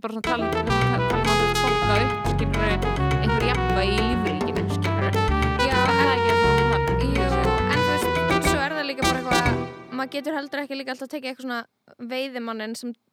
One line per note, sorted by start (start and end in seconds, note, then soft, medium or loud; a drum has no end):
0.24 0.64 E2 medium
0.24 0.32 E4 medium
0.24 high bongo medium
0.24 high conga soft
0.24 high timbale medium
0.24 claves medium
0.38 0.62 E3 medium
0.38 0.62 E4 medium
0.38 0.53 G4 medium
0.38 0.62 E5 medium
0.38 high conga soft
0.52 0.61 A4 medium
0.52 high bongo medium
0.52 high conga medium
0.52 high timbale medium
0.67 1.07 B1 medium
0.67 0.90 B3 medium
0.67 0.95 G4 medium
0.67 0.90 B4 medium
0.67 0.91 B5 medium
0.67 high conga soft
0.67 high timbale medium
0.81 high bongo medium
0.81 high conga soft
0.81 low conga medium
0.81 high timbale medium
0.81 claves medium
0.96 1.20 E4 medium
0.96 1.13 B4 medium
0.96 1.20 E5 medium
0.96 1.20 E6 medium
0.96 high conga soft
0.96 low conga medium
1.10 1.77 F1 medium
1.10 1.25 A4 medium
1.10 high bongo medium
1.10 low bongo medium
1.10 high conga soft
1.10 high timbale medium
1.10 low timbale medium
1.24 1.36 B3 medium
1.24 1.52 G#4 loud
1.24 1.36 B4 medium
1.24 1.37 B5 medium
1.24 high conga medium
1.24 high timbale medium
1.24 claves medium
1.39 1.63 F3 medium
1.39 1.63 F4 medium
1.39 1.63 F5 medium
1.39 high bongo medium
1.39 high conga soft
1.53 2.36 G#4 loud
1.53 high bongo soft
1.53 high conga soft
1.67 1.79 G#3 medium
1.67 1.79 G#4 medium
1.67 1.80 G#5 medium
1.67 high bongo medium
1.67 high conga medium
1.67 high timbale medium
1.67 claves medium
1.82 2.09 G#1 medium
1.82 2.05 F3 medium
1.82 2.06 F4 medium
1.82 2.05 F5 medium
1.82 high conga soft
1.95 high bongo medium
1.95 high conga soft
1.95 high timbale medium
1.95 claves medium
2.10 2.23 G1 medium
2.10 2.34 G#3 medium
2.10 2.35 G#4 medium
2.10 2.35 G#5 medium
2.10 high bongo soft
2.10 high conga soft
2.10 high timbale medium
2.24 2.91 F#1 medium
2.24 high bongo medium
2.24 low bongo medium
2.24 high conga medium
2.24 low timbale medium
2.39 2.63 C#4 medium
2.39 2.63 C#5 medium
2.39 2.63 C#6 medium
2.39 high bongo soft
2.39 high conga medium
2.39 high timbale medium
2.54 2.68 E4 medium
2.54 high bongo medium
2.54 high timbale medium
2.54 claves medium
2.68 2.92 F#3 medium
2.68 2.75 F#4 medium
2.68 2.92 F#4 medium
2.68 2.93 F#5 medium
2.68 high conga soft
2.82 2.97 G#4 medium
2.82 high bongo medium
2.82 high conga medium
2.82 high timbale medium
2.96 3.37 C#2 medium
2.96 3.21 C#4 medium
2.96 3.25 F#4 medium
2.96 3.21 C#5 medium
2.96 3.21 C#6 medium
2.96 high conga soft
2.96 high timbale medium
3.11 high bongo medium
3.11 high conga soft
3.11 low conga medium
3.11 high timbale medium
3.11 claves medium
3.26 3.50 F#4 medium
3.26 3.40 A#4 medium
3.26 3.50 F#5 medium
3.26 3.50 F#6 medium
3.26 high conga soft
3.26 low conga medium
3.40 4.07 B1 medium
3.40 3.54 G#4 medium
3.40 high bongo medium
3.40 low bongo medium
3.40 high conga soft
3.40 high timbale medium
3.40 low timbale medium
3.54 3.67 B3 medium
3.54 3.82 F#4 medium
3.54 3.67 B4 medium
3.54 3.67 B5 medium
3.54 high conga medium
3.54 high timbale medium
3.54 claves medium
3.69 3.93 F#3 medium
3.69 3.93 F#4 medium
3.69 3.93 F#5 medium
3.69 high bongo medium
3.69 high conga soft
3.84 4.40 F#4 medium
3.84 high bongo soft
3.84 high conga soft
3.98 4.10 A3 medium
3.98 4.10 A4 medium
3.98 4.10 A5 medium
3.98 high bongo medium
3.98 high conga medium
3.98 high timbale medium
3.98 claves medium
4.12 4.39 F#2 medium
4.12 4.36 F#3 medium
4.12 4.36 F#4 medium
4.12 4.36 F#5 medium
4.12 high conga soft
4.26 high bongo medium
4.26 high conga soft
4.26 high timbale medium
4.26 claves medium
4.41 4.55 F#2 medium
4.41 4.65 A3 medium
4.41 4.65 A4 medium
4.41 4.65 A5 medium
4.41 high bongo soft
4.41 high conga soft
4.41 low timbale medium
4.55 5.23 G2 medium
4.55 high bongo medium
4.55 low bongo medium
4.55 high conga medium
4.55 low timbale medium
4.70 4.94 D4 medium
4.70 4.94 D5 medium
4.70 4.94 D6 medium
4.70 high bongo soft
4.70 high conga medium
4.70 low timbale medium
4.84 4.99 E4 medium
4.84 high bongo medium
4.84 high timbale medium
4.84 claves medium
4.98 5.22 G3 medium
4.98 5.22 G4 medium
4.98 5.07 G4 medium
4.98 5.22 G5 medium
4.98 high conga soft
5.13 5.28 A4 medium
5.13 high bongo medium
5.13 high conga medium
5.13 high timbale medium
5.27 5.68 D2 medium
5.27 5.51 D4 medium
5.27 5.56 G4 medium
5.27 5.52 D5 medium
5.27 5.52 D6 medium
5.27 high conga soft
5.27 high timbale medium
5.42 high bongo medium
5.42 high conga soft
5.42 low conga medium
5.42 high timbale medium
5.42 claves medium
5.56 5.80 G4 medium
5.56 5.65 B4 loud
5.56 5.81 G5 medium
5.56 5.81 G6 medium
5.56 high conga soft
5.71 6.38 F#2 medium
5.71 5.86 B4 loud
5.71 high bongo medium
5.71 low bongo medium
5.71 high conga soft
5.71 high timbale medium
5.85 5.98 C#4 medium
5.85 6.13 A#4 loud
5.85 5.98 C#5 medium
5.85 5.98 C#6 medium
5.85 high conga medium
5.85 high timbale medium
5.85 claves medium
6.00 6.24 F#3 medium
6.00 6.24 F#4 medium
6.00 6.24 F#5 medium
6.00 high bongo medium
6.00 high conga soft
6.14 6.98 A#4 loud
6.14 high bongo soft
6.14 high conga soft
6.29 6.41 A#3 medium
6.29 6.41 A#4 medium
6.29 6.41 A#5 medium
6.29 high bongo medium
6.29 high conga medium
6.29 high timbale medium
6.29 claves medium
6.43 6.84 C#2 medium
6.43 6.67 F#3 medium
6.43 6.67 F#4 medium
6.43 6.67 F#5 medium
6.43 high conga soft
6.58 high bongo medium
6.58 high conga soft
6.58 high timbale medium
6.58 claves medium
6.72 6.96 A#3 medium
6.72 6.96 A#4 medium
6.72 6.96 A#5 medium
6.72 high bongo soft
6.72 high conga soft
6.72 high timbale medium
6.87 7.54 B1 medium
6.87 high bongo medium
6.87 low bongo medium
6.87 high conga medium
6.87 low timbale medium
7.00 7.24 B3 medium
7.00 7.25 B4 medium
7.00 7.25 B5 medium
7.00 high bongo soft
7.00 high conga medium
7.00 high timbale medium
7.15 7.30 F#4 medium
7.15 high bongo medium
7.15 high conga soft
7.15 high timbale medium
7.15 claves medium
7.30 7.53 F#3 medium
7.30 7.54 F#4 medium
7.30 7.44 G4 medium
7.30 7.54 F#5 medium
7.30 high conga soft
7.44 7.72 A4 medium
7.44 high bongo medium
7.44 high conga medium
7.44 high timbale medium
7.58 7.99 F#2 medium
7.58 7.82 B3 medium
7.58 7.82 B4 medium
7.58 7.83 B5 medium
7.58 high conga soft
7.58 high timbale medium
7.73 8.01 B4 loud
7.73 high bongo medium
7.73 high conga soft
7.73 low conga medium
7.73 high timbale medium
7.73 claves medium
7.87 8.11 F#4 medium
7.87 8.11 F#5 medium
7.87 8.12 F#6 medium
7.87 high conga soft
8.01 8.29 E2 medium
8.01 8.29 B4 medium
8.01 high bongo medium
8.01 low bongo medium
8.01 high conga soft
8.01 high timbale medium
8.01 low timbale medium
8.15 8.28 E4 medium
8.15 8.28 E5 medium
8.15 8.28 E6 medium
8.15 high conga medium
8.15 high timbale medium
8.15 claves medium
8.30 8.42 E2 medium
8.30 8.40 G4 medium
8.30 8.38 G4 medium
8.30 8.40 B4 medium
8.30 8.40 E5 loud
8.30 low bongo medium
8.30 high conga loud
8.30 high timbale loud
8.30 claves medium
8.44 8.57 E2 medium
8.44 8.54 G4 medium
8.44 8.53 G4 medium
8.44 8.54 B4 medium
8.44 8.54 E5 loud
8.44 low bongo medium
8.44 high conga loud
8.44 high timbale medium
8.44 claves medium
9.02 9.14 E2 medium
9.02 9.12 G4 medium
9.02 9.10 G4 loud
9.02 9.12 B4 medium
9.02 9.12 E5 medium
9.02 low bongo loud
9.02 high conga loud
9.02 high timbale loud
9.02 claves medium
9.31 9.42 E2 medium
9.31 9.40 G4 medium
9.31 9.39 G4 loud
9.31 9.40 B4 medium
9.31 9.40 E5 medium
9.31 low bongo medium
9.31 high conga medium
9.31 high timbale loud
9.31 claves medium
9.45 9.59 E2 medium
9.45 9.59 E3 medium
9.45 9.59 B3 medium
9.45 9.59 E4 medium
9.45 9.59 F#4 medium
9.45 9.59 G4 medium
9.45 9.59 B4 medium
9.45 low bongo medium
9.45 low conga loud
9.45 low timbale loud
9.45 claves loud